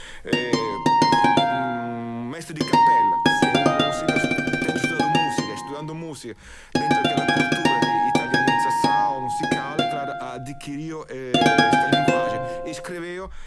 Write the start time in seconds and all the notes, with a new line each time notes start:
0.33 A#5
0.53 C6
0.86 A#5
1.02 C6
1.12 G#5
1.24 G5
1.37 F5
2.61 C6
2.73 A#5
3.26 G#5
3.42 G5
3.55 F5
3.66 D#5
3.79 F5
4.08 G5
4.16 G5
4.24 G5
4.31 G5
4.38 G5
4.47 G5
4.53 G5
4.62 G5
4.68 G5
4.76 G5
4.84 G5
4.99 G#5
5.15 A#5
5.38 C6
6.75 G#5
6.91 G5
7.04 F5
7.17 G5
7.28 G#5
7.36 G5 G#5
7.52 G#5
7.65 A#5
7.82 G#5
8.15 G5
8.34 G#5
8.48 A#5
8.84 G#5
9.43 G#5
9.52 G5
9.79 F5
11.34 F5
11.41 G#5
11.46 G5
11.58 G#5
11.73 G5
11.93 F5
12.08 C5